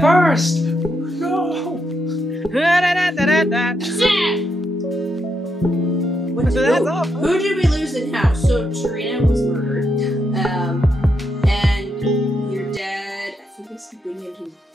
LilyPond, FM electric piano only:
\new Staff \with { instrumentName = "FM electric piano" } { \time 4/4 \key cis \minor \tempo 4 = 75 << { r1 | r2 cis''8 e''16 cis''8 r8. | r2 r8 cis''8 b'16 gis'8 r16 | r1 | } \\ { <e cis' dis' b'>1 | <fis ais e' g' gis'>2. <f c' e' a'>4 | <e b dis' gis'>2.~ <e b dis' gis'>8 <cis a b gis'>8~ | <cis a b gis'>2. <cis a b gis'>4 | } >> }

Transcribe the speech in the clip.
first? No. What did, oh, who did we lose and house? So Tarina was murdered. Um, and your dad, I think this is going into